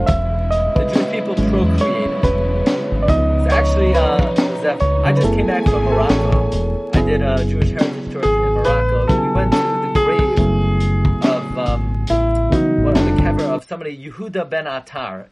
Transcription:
0.00 0.10 G3 medium
0.00 0.11 A3 soft
0.00 0.10 D4 medium
0.00 0.11 A4 medium
0.00 0.11 C5 loud
0.06 0.67 E1 medium
0.06 5.19 C#3 medium
0.06 3.06 G#3 medium
0.06 6.90 B3 medium
0.06 3.06 E4 medium
0.06 0.52 E5 loud
0.06 kick loud
0.06 closed hi-hat medium
0.51 0.74 D#5 medium
0.51 closed hi-hat medium
0.76 1.16 B4 medium
0.76 kick medium
0.93 snare loud
0.93 closed hi-hat medium
1.37 1.59 G#1 medium
1.37 2.62 F#3 medium
1.37 2.62 G#3 medium
1.37 2.62 C#4 medium
1.37 closed hi-hat medium
1.62 1.78 E2 loud
1.78 2.21 C#5 loud
1.78 closed hi-hat medium
2.06 muted fingered electric bass stroke soft
2.23 2.61 E1 loud
2.23 2.99 B4 loud
2.23 kick medium
2.23 closed hi-hat medium
2.66 snare medium
2.66 closed hi-hat medium
2.92 3.07 G#1 medium
3.03 3.09 D5 medium
3.08 4.04 C#2 loud
3.08 5.21 F3 medium
3.08 5.19 F3 medium
3.08 5.19 B3 medium
3.08 5.21 D#4 medium
3.08 5.19 D#4 medium
3.08 3.53 D#5 loud
3.08 kick medium
3.08 closed hi-hat medium
3.50 3.92 C#5 loud
3.50 closed hi-hat medium
3.95 4.83 B4 loud
3.95 closed hi-hat medium
4.19 kick loud
4.36 snare loud
4.36 closed hi-hat medium
4.80 5.02 C#2 medium
4.80 5.18 C#5 medium
4.80 closed hi-hat medium
5.05 5.21 C#3 loud
5.17 5.23 B4 medium
5.17 closed hi-hat medium
5.23 5.45 F#1 medium
5.23 6.93 E3 medium
5.23 6.93 A3 medium
5.23 6.91 A3 soft
5.23 6.91 B3 medium
5.23 6.91 E4 medium
5.23 5.67 G#4 medium
5.23 5.68 A4 medium
5.23 6.93 G#5 medium
5.48 muted fingered electric bass stroke soft
5.66 6.03 G#1 loud
5.66 5.92 G#4 medium
5.66 kick loud
5.66 closed hi-hat medium
5.92 6.08 A4 medium
6.09 6.46 A1 loud
6.09 6.49 C#5 medium
6.09 snare loud
6.09 closed hi-hat medium
6.32 kick medium
6.52 6.73 E1 loud
6.52 closed hi-hat medium
6.93 7.69 F#1 medium
6.93 8.49 C#3 medium
6.93 8.49 F#3 medium
6.93 8.49 B3 medium
6.93 kick loud
6.93 closed hi-hat medium
6.97 8.50 E4 medium
6.97 8.50 G#4 medium
7.37 closed hi-hat medium
7.62 kick medium
7.79 snare loud
7.79 closed hi-hat medium
8.06 muted fingered electric bass stroke soft
8.23 8.61 G#1 medium
8.23 8.67 G#4 medium
8.23 closed hi-hat medium
8.64 9.04 A1 medium
8.64 9.09 B4 loud
8.64 closed hi-hat medium
9.08 10.24 C#3 medium
9.08 10.25 F#3 medium
9.08 10.25 B3 medium
9.08 10.25 E4 medium
9.08 9.18 G4 medium
9.08 9.50 A4 medium
9.08 kick medium
9.08 closed hi-hat medium
9.18 10.29 G#5 medium
9.35 9.50 A1 medium
9.52 9.96 A4 medium
9.52 snare medium
9.52 closed hi-hat medium
9.95 12.16 G#4 loud
9.95 kick medium
9.95 closed hi-hat medium
10.19 kick medium
10.37 11.12 F#1 loud
10.37 11.91 C#3 medium
10.37 11.92 F#3 medium
10.37 11.93 A3 medium
10.37 11.92 B3 medium
10.37 11.92 E4 medium
10.37 kick loud
10.37 closed hi-hat medium
10.80 closed hi-hat medium
11.05 kick medium
11.22 snare loud
11.22 closed hi-hat medium
11.50 muted fingered electric bass stroke soft
11.66 12.04 G#1 medium
11.66 closed hi-hat medium
12.07 12.47 A1 medium
12.07 12.53 E4 medium
12.07 closed hi-hat medium
12.50 12.94 C#3 medium
12.50 12.95 E3 medium
12.50 12.94 F#3 medium
12.50 12.94 B3 medium
12.50 12.96 D#4 medium
12.50 12.95 F#4 medium
12.50 kick medium
12.50 closed hi-hat medium
12.78 12.93 A1 medium
12.93 13.16 F1 medium
12.93 13.59 D3 medium
12.93 13.59 G3 medium
12.93 13.59 C4 medium
12.93 13.58 D4 medium
12.93 13.59 F4 medium
12.93 13.59 A4 medium
12.93 snare medium
12.93 closed hi-hat medium
13.18 13.35 G1 medium
13.18 kick medium
13.39 closed hi-hat medium

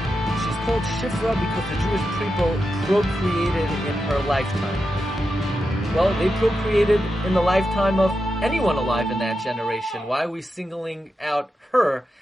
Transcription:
0.00 2.15 A3 medium
0.00 2.16 C4 medium
0.00 2.15 E4 medium
0.00 2.15 A4 medium
0.05 0.23 A1 medium
0.05 0.26 A2 medium
0.05 0.27 E3 medium
0.05 0.27 A3 medium
0.05 0.27 A4 medium
0.05 kick medium
0.26 0.44 A1 medium
0.26 0.47 A2 medium
0.26 0.47 E3 medium
0.26 0.48 A3 medium
0.26 0.49 D5 medium
0.26 snare loud
0.26 open hi-hat soft
0.48 0.66 A1 medium
0.48 0.69 A2 medium
0.48 0.70 E3 medium
0.48 0.70 A3 medium
0.48 0.90 A4 medium
0.69 0.87 A1 medium
0.69 0.89 A2 medium
0.69 0.90 E3 medium
0.69 0.90 A3 loud
0.69 kick loud
0.69 open hi-hat soft
0.90 1.08 A1 medium
0.90 1.10 A2 medium
0.90 1.10 E3 medium
0.90 1.11 A3 medium
1.10 1.29 A1 medium
1.10 1.32 A2 medium
1.10 1.32 E3 medium
1.10 1.32 A3 medium
1.10 snare loud
1.10 open hi-hat medium
1.32 1.51 A1 medium
1.32 1.51 A2 medium
1.32 1.52 E3 medium
1.32 1.52 A3 medium
1.32 1.54 A4 medium
1.32 kick medium
1.53 1.72 A1 medium
1.53 1.73 A2 medium
1.53 1.74 E3 medium
1.53 1.74 A3 medium
1.53 1.76 G4 medium
1.53 open hi-hat medium
1.74 1.94 A1 medium
1.74 1.95 A2 medium
1.74 1.96 E3 medium
1.74 1.96 A3 medium
1.74 1.97 A4 medium
1.74 kick medium
1.97 2.15 A1 medium
1.97 2.17 A2 medium
1.97 2.17 E3 loud
1.97 2.17 A3 medium
1.97 2.20 D5 medium
1.97 snare medium
1.97 open hi-hat soft
2.17 2.36 G1 medium
2.17 2.39 G2 medium
2.17 2.39 D3 loud
2.17 5.78 G3 medium
2.17 2.40 G3 loud
2.17 5.78 B3 medium
2.17 5.78 D4 medium
2.17 5.78 G4 medium
2.17 2.40 A4 loud
2.39 2.57 G1 medium
2.39 2.60 G2 medium
2.39 2.60 D3 loud
2.39 2.61 G3 medium
2.39 kick loud
2.39 open hi-hat soft
2.60 2.79 G1 medium
2.60 2.82 G2 medium
2.60 2.81 D3 medium
2.60 2.82 G3 medium
2.60 2.82 A5 loud
2.82 3.00 G1 medium
2.82 3.03 G2 medium
2.82 3.02 D3 medium
2.82 3.04 G3 medium
2.82 3.03 G5 medium
2.82 snare medium
2.82 open hi-hat soft
3.03 3.22 G1 medium
3.03 3.24 G2 medium
3.03 3.25 D3 medium
3.03 3.25 G3 medium
3.03 3.23 E5 medium
3.03 kick medium
3.17 snare soft
3.24 3.43 G1 medium
3.24 3.45 G2 medium
3.24 3.46 D3 medium
3.24 3.47 G3 medium
3.24 3.45 D5 medium
3.24 open hi-hat soft
3.46 3.64 G1 medium
3.46 3.66 G2 medium
3.46 3.67 D3 medium
3.46 3.67 G3 medium
3.46 3.67 A4 medium
3.46 kick medium
3.67 3.86 G1 medium
3.67 3.88 G2 medium
3.67 3.89 D3 medium
3.67 3.90 G3 loud
3.67 3.88 G4 medium
3.67 snare loud
3.67 open hi-hat soft
3.89 4.07 G1 medium
3.89 4.11 G2 medium
3.89 4.11 D3 medium
3.89 4.11 G3 medium
3.89 4.10 E4 medium
4.10 4.29 G1 medium
4.10 4.31 G2 medium
4.10 4.31 D3 medium
4.10 4.32 G3 loud
4.10 4.30 D4 medium
4.10 kick medium
4.10 open hi-hat medium
4.32 4.50 G1 medium
4.32 4.53 G2 medium
4.32 4.54 D3 medium
4.32 4.54 G3 medium
4.32 5.56 D4 medium
4.54 4.72 G1 medium
4.54 4.75 G2 medium
4.54 4.75 D3 medium
4.54 4.76 G3 medium
4.54 snare loud
4.54 open hi-hat medium
4.75 4.93 G1 medium
4.75 4.96 G2 medium
4.75 4.97 D3 medium
4.75 4.97 G3 medium
4.75 kick medium
4.95 5.14 G1 medium
4.95 5.18 G2 medium
4.95 5.18 D3 medium
4.95 5.19 G3 medium
4.95 open hi-hat soft
5.18 5.36 G1 medium
5.18 5.39 G2 medium
5.18 5.39 D3 medium
5.18 5.40 G3 medium
5.18 kick medium
5.39 5.57 G1 medium
5.39 5.61 G2 medium
5.39 5.61 D3 medium
5.39 5.62 G3 medium
5.39 snare medium
5.50 high tom medium
5.61 5.79 D2 medium
5.61 5.81 G2 medium
5.61 5.81 D3 medium
5.61 5.82 G3 medium
5.61 mid tom medium
5.72 floor tom medium
5.82 8.96 A1 medium
5.82 9.33 A2 medium
5.82 9.35 E3 medium
5.82 8.98 A3 medium
5.82 8.98 C4 medium
5.82 8.98 E4 medium
5.82 8.99 A4 medium
5.82 snare medium
5.87 9.37 A3 medium
6.04 6.25 D4 medium
6.04 6.25 G4 medium
6.26 6.45 D4 medium
6.26 6.47 G4 medium
6.49 6.67 C4 medium
6.49 6.68 E4 medium
6.71 6.89 C4 medium
6.71 6.90 E4 medium
6.92 7.10 A3 medium
6.92 7.11 D4 medium
7.12 7.31 A3 medium
7.12 7.32 D4 medium
7.34 10.00 A4 medium

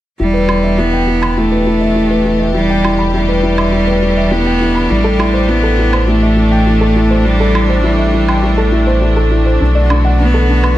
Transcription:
0.20 4.87 E1 medium
0.20 10.78 E3 medium
0.20 0.81 G3 medium
0.20 0.34 E4 medium
0.29 10.78 A3 medium
0.34 0.42 B4 medium
0.48 0.63 E4 medium
0.48 low woodblock medium
0.63 10.78 D4 medium
0.63 0.77 E5 medium
0.78 1.40 B3 medium
0.78 0.86 E4 medium
0.78 9.61 G4 medium
0.93 1.01 G5 medium
1.07 1.16 E4 medium
1.22 1.36 B5 medium
1.22 low woodblock soft
1.37 2.55 A3 medium
1.37 1.51 E4 medium
1.52 1.60 B4 medium
1.66 1.80 E4 medium
1.81 1.95 E5 medium
1.95 2.10 E4 medium
2.10 2.19 B4 medium
2.25 2.39 E4 medium
2.39 2.54 E5 medium
2.54 3.10 G3 medium
2.54 2.63 E4 medium
2.69 2.78 G5 medium
2.84 2.93 E4 medium
2.84 low woodblock medium
2.99 3.13 B5 medium
3.14 4.33 G3 medium
3.14 3.28 E4 medium
3.28 3.37 B4 medium
3.43 3.57 E4 medium
3.58 3.72 E5 medium
3.58 low woodblock soft
3.72 3.86 E4 medium
3.87 3.95 B4 medium
4.02 4.16 E4 medium
4.17 4.31 E5 medium
4.31 4.92 B3 medium
4.31 4.40 E4 medium
4.46 4.54 G5 medium
4.61 4.69 E4 medium
4.75 4.89 B5 medium
4.90 9.58 A1 medium
4.90 5.50 G3 medium
4.90 5.04 E4 medium
5.04 5.13 A4 medium
5.19 5.33 E4 medium
5.19 low woodblock soft
5.34 5.48 C5 medium
5.49 6.10 B3 medium
5.49 5.63 E4 medium
5.63 5.72 A4 medium
5.78 5.92 E4 medium
5.93 6.07 C5 medium
5.93 low woodblock soft
6.08 7.27 A3 medium
6.08 6.16 E4 medium
6.22 6.31 E5 medium
6.36 6.45 E4 medium
6.51 6.65 G5 medium
6.66 6.80 E4 medium
6.81 6.89 A4 medium
6.96 7.10 E4 medium
7.10 7.24 C5 medium
7.25 7.84 G3 medium
7.25 7.39 E4 medium
7.40 7.48 A4 medium
7.55 7.69 E4 medium
7.55 low woodblock soft
7.69 7.83 C5 medium
7.84 8.98 G3 medium
7.84 7.92 E4 medium
7.99 8.07 E5 medium
8.13 8.22 E4 medium
8.28 8.42 G5 medium
8.28 low woodblock soft
8.43 8.57 E4 medium
8.58 8.66 A4 medium
8.72 8.86 E4 medium
8.87 9.01 C5 medium
9.02 9.16 E4 medium
9.16 9.25 A4 medium
9.31 9.45 E4 medium
9.46 9.60 C5 medium
9.60 10.78 B1 medium
9.60 9.69 D4 medium
9.75 10.78 F#4 medium
9.75 9.84 D5 medium
9.90 9.98 D4 medium
9.90 low woodblock medium
10.05 10.19 F#5 medium
10.19 10.78 B3 medium
10.19 10.33 D4 medium
10.34 10.42 A4 medium
10.49 10.63 D4 medium
10.63 10.77 B4 medium
10.63 low woodblock soft

